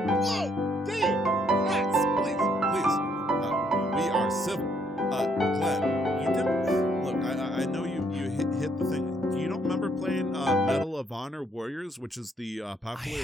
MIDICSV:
0, 0, Header, 1, 2, 480
1, 0, Start_track
1, 0, Tempo, 927357
1, 49, Time_signature, 12, 3, 24, 8
1, 1008, Tempo, 888889
1, 1968, Tempo, 843882
1, 6018, End_track
2, 0, Start_track
2, 0, Title_t, "Grand piano"
2, 0, Program_c, 0, 0
2, 0, Control_c, 0, 64, 127
2, 0, Note_on_c, 0, 50, 39
2, 0, Note_on_c, 0, 54, 36
2, 0, Note_on_c, 0, 57, 38
2, 0, Note_on_c, 0, 69, 53
2, 0, Note_on_c, 0, 72, 53
2, 0, Note_on_c, 0, 76, 66
2, 0, Note_on_c, 0, 78, 67
2, 0, Note_on_c, 0, 79, 56
2, 0, Note_on_c, 0, 81, 69
2, 23, Note_on_c, 0, 43, 56
2, 43, Note_off_c, 0, 79, 0
2, 43, Note_on_c, 0, 79, 84
2, 50, Note_on_c, 0, 71, 58
2, 59, Control_c, 0, 64, 0
2, 61, Note_off_c, 0, 50, 0
2, 63, Note_off_c, 0, 54, 0
2, 63, Note_off_c, 0, 69, 0
2, 64, Note_off_c, 0, 57, 0
2, 64, Note_off_c, 0, 72, 0
2, 64, Note_off_c, 0, 76, 0
2, 64, Note_off_c, 0, 78, 0
2, 64, Note_off_c, 0, 81, 0
2, 156, Control_c, 0, 64, 127
2, 294, Note_on_c, 0, 50, 41
2, 297, Note_on_c, 0, 59, 46
2, 510, Note_off_c, 0, 71, 0
2, 511, Note_off_c, 0, 50, 0
2, 513, Note_off_c, 0, 59, 0
2, 527, Note_off_c, 0, 79, 0
2, 528, Note_on_c, 0, 81, 70
2, 535, Note_on_c, 0, 72, 54
2, 540, Note_on_c, 0, 55, 37
2, 540, Note_on_c, 0, 59, 42
2, 645, Note_off_c, 0, 72, 0
2, 649, Note_off_c, 0, 81, 0
2, 649, Note_on_c, 0, 84, 78
2, 654, Note_on_c, 0, 76, 54
2, 755, Note_off_c, 0, 55, 0
2, 755, Note_off_c, 0, 59, 0
2, 764, Note_off_c, 0, 76, 0
2, 770, Note_off_c, 0, 84, 0
2, 770, Note_on_c, 0, 83, 84
2, 777, Note_on_c, 0, 74, 64
2, 779, Note_on_c, 0, 59, 45
2, 780, Note_on_c, 0, 55, 42
2, 885, Note_off_c, 0, 74, 0
2, 889, Note_off_c, 0, 83, 0
2, 890, Note_on_c, 0, 79, 67
2, 895, Note_on_c, 0, 71, 52
2, 990, Note_off_c, 0, 59, 0
2, 991, Note_off_c, 0, 55, 0
2, 1002, Note_off_c, 0, 71, 0
2, 1002, Note_on_c, 0, 81, 71
2, 1007, Note_off_c, 0, 79, 0
2, 1011, Note_on_c, 0, 72, 55
2, 1012, Note_on_c, 0, 59, 45
2, 1013, Note_on_c, 0, 50, 41
2, 1122, Note_off_c, 0, 72, 0
2, 1126, Note_off_c, 0, 81, 0
2, 1126, Note_on_c, 0, 83, 70
2, 1131, Note_on_c, 0, 74, 55
2, 1231, Note_off_c, 0, 50, 0
2, 1231, Note_off_c, 0, 59, 0
2, 1243, Note_off_c, 0, 74, 0
2, 1247, Note_on_c, 0, 84, 77
2, 1249, Note_off_c, 0, 83, 0
2, 1252, Note_on_c, 0, 76, 56
2, 1254, Note_on_c, 0, 55, 38
2, 1258, Note_on_c, 0, 59, 39
2, 1364, Note_off_c, 0, 76, 0
2, 1370, Note_off_c, 0, 84, 0
2, 1373, Note_on_c, 0, 88, 66
2, 1381, Note_on_c, 0, 79, 56
2, 1458, Note_off_c, 0, 43, 0
2, 1474, Note_off_c, 0, 55, 0
2, 1476, Note_off_c, 0, 59, 0
2, 1490, Note_off_c, 0, 79, 0
2, 1491, Note_on_c, 0, 86, 78
2, 1494, Note_off_c, 0, 88, 0
2, 1498, Note_on_c, 0, 79, 60
2, 1501, Note_on_c, 0, 50, 43
2, 1720, Note_off_c, 0, 79, 0
2, 1732, Note_off_c, 0, 50, 0
2, 1732, Note_on_c, 0, 83, 73
2, 1733, Note_off_c, 0, 86, 0
2, 1738, Note_on_c, 0, 74, 54
2, 1740, Note_on_c, 0, 50, 39
2, 1742, Note_on_c, 0, 59, 44
2, 1846, Note_off_c, 0, 74, 0
2, 1851, Note_off_c, 0, 83, 0
2, 1852, Note_on_c, 0, 84, 64
2, 1859, Note_on_c, 0, 76, 54
2, 1949, Note_off_c, 0, 50, 0
2, 1950, Note_off_c, 0, 59, 0
2, 1961, Note_on_c, 0, 83, 73
2, 1963, Note_off_c, 0, 76, 0
2, 1967, Note_on_c, 0, 74, 54
2, 1968, Note_off_c, 0, 84, 0
2, 1969, Note_on_c, 0, 55, 38
2, 1970, Note_on_c, 0, 59, 41
2, 2080, Note_off_c, 0, 74, 0
2, 2082, Note_on_c, 0, 79, 70
2, 2085, Note_off_c, 0, 83, 0
2, 2088, Note_on_c, 0, 71, 51
2, 2187, Note_off_c, 0, 55, 0
2, 2187, Note_off_c, 0, 59, 0
2, 2200, Note_off_c, 0, 71, 0
2, 2203, Note_on_c, 0, 81, 67
2, 2206, Note_off_c, 0, 79, 0
2, 2208, Note_on_c, 0, 72, 55
2, 2210, Note_on_c, 0, 55, 39
2, 2216, Note_on_c, 0, 59, 43
2, 2426, Note_off_c, 0, 55, 0
2, 2429, Note_off_c, 0, 59, 0
2, 2455, Note_on_c, 0, 50, 35
2, 2458, Note_on_c, 0, 59, 44
2, 2664, Note_off_c, 0, 72, 0
2, 2667, Note_off_c, 0, 50, 0
2, 2669, Note_off_c, 0, 59, 0
2, 2681, Note_on_c, 0, 79, 64
2, 2684, Note_off_c, 0, 81, 0
2, 2687, Note_on_c, 0, 71, 50
2, 2689, Note_on_c, 0, 55, 39
2, 2691, Note_on_c, 0, 59, 41
2, 2798, Note_off_c, 0, 71, 0
2, 2798, Note_on_c, 0, 76, 61
2, 2804, Note_off_c, 0, 79, 0
2, 2808, Note_on_c, 0, 67, 50
2, 2899, Note_on_c, 0, 43, 53
2, 2905, Note_off_c, 0, 55, 0
2, 2906, Note_off_c, 0, 59, 0
2, 2919, Note_off_c, 0, 67, 0
2, 2922, Note_on_c, 0, 78, 79
2, 2923, Note_off_c, 0, 76, 0
2, 2930, Note_on_c, 0, 69, 58
2, 2937, Control_c, 0, 64, 0
2, 3031, Control_c, 0, 64, 127
2, 3041, Note_off_c, 0, 69, 0
2, 3043, Note_on_c, 0, 79, 68
2, 3046, Note_off_c, 0, 78, 0
2, 3050, Note_on_c, 0, 71, 51
2, 3160, Note_on_c, 0, 76, 72
2, 3163, Note_off_c, 0, 71, 0
2, 3168, Note_off_c, 0, 79, 0
2, 3168, Note_on_c, 0, 67, 54
2, 3173, Note_on_c, 0, 50, 38
2, 3173, Note_on_c, 0, 60, 42
2, 3282, Note_off_c, 0, 67, 0
2, 3287, Note_off_c, 0, 76, 0
2, 3291, Note_on_c, 0, 78, 63
2, 3299, Note_on_c, 0, 69, 50
2, 3391, Note_off_c, 0, 50, 0
2, 3391, Note_off_c, 0, 60, 0
2, 3408, Note_off_c, 0, 69, 0
2, 3409, Note_on_c, 0, 76, 68
2, 3412, Note_off_c, 0, 78, 0
2, 3415, Note_on_c, 0, 67, 53
2, 3418, Note_on_c, 0, 54, 39
2, 3421, Note_on_c, 0, 60, 39
2, 3525, Note_on_c, 0, 72, 59
2, 3526, Note_off_c, 0, 67, 0
2, 3531, Note_off_c, 0, 76, 0
2, 3533, Note_on_c, 0, 64, 50
2, 3634, Note_off_c, 0, 54, 0
2, 3636, Note_off_c, 0, 60, 0
2, 3646, Note_off_c, 0, 64, 0
2, 3646, Note_on_c, 0, 74, 67
2, 3650, Note_off_c, 0, 72, 0
2, 3655, Note_on_c, 0, 66, 54
2, 3657, Note_on_c, 0, 54, 41
2, 3659, Note_on_c, 0, 60, 45
2, 3878, Note_off_c, 0, 54, 0
2, 3879, Note_off_c, 0, 60, 0
2, 3905, Note_on_c, 0, 50, 39
2, 3909, Note_on_c, 0, 60, 44
2, 4125, Note_off_c, 0, 50, 0
2, 4127, Note_off_c, 0, 60, 0
2, 4154, Note_on_c, 0, 54, 38
2, 4158, Note_on_c, 0, 60, 42
2, 4344, Note_off_c, 0, 43, 0
2, 4363, Note_off_c, 0, 54, 0
2, 4365, Note_off_c, 0, 60, 0
2, 4389, Note_on_c, 0, 43, 49
2, 4390, Control_c, 0, 64, 0
2, 4459, Control_c, 0, 64, 127
2, 4618, Note_on_c, 0, 50, 38
2, 4621, Note_on_c, 0, 60, 43
2, 4826, Note_off_c, 0, 66, 0
2, 4828, Note_off_c, 0, 50, 0
2, 4829, Note_off_c, 0, 60, 0
2, 4844, Note_off_c, 0, 74, 0
2, 4858, Note_on_c, 0, 54, 39
2, 4858, Note_on_c, 0, 60, 42
2, 5070, Note_off_c, 0, 54, 0
2, 5070, Note_off_c, 0, 60, 0
2, 5097, Note_on_c, 0, 54, 39
2, 5098, Note_on_c, 0, 60, 46
2, 5311, Note_off_c, 0, 54, 0
2, 5311, Note_off_c, 0, 60, 0
2, 5337, Note_on_c, 0, 60, 41
2, 5338, Note_on_c, 0, 50, 43
2, 5548, Note_off_c, 0, 60, 0
2, 5549, Note_off_c, 0, 50, 0
2, 5577, Note_on_c, 0, 54, 38
2, 5578, Note_on_c, 0, 60, 45
2, 5787, Note_off_c, 0, 43, 0
2, 5787, Note_off_c, 0, 54, 0
2, 5788, Note_off_c, 0, 60, 0
2, 5802, Note_on_c, 0, 79, 93
2, 5810, Note_on_c, 0, 71, 75
2, 5813, Note_on_c, 0, 43, 55
2, 5815, Control_c, 0, 64, 0
2, 5905, Control_c, 0, 64, 127
2, 5921, Note_off_c, 0, 71, 0
2, 5922, Note_on_c, 0, 76, 72
2, 5926, Note_off_c, 0, 79, 0
2, 5931, Note_on_c, 0, 67, 59
2, 6018, Note_off_c, 0, 43, 0
2, 6018, Note_off_c, 0, 67, 0
2, 6018, Note_off_c, 0, 76, 0
2, 6018, End_track
0, 0, End_of_file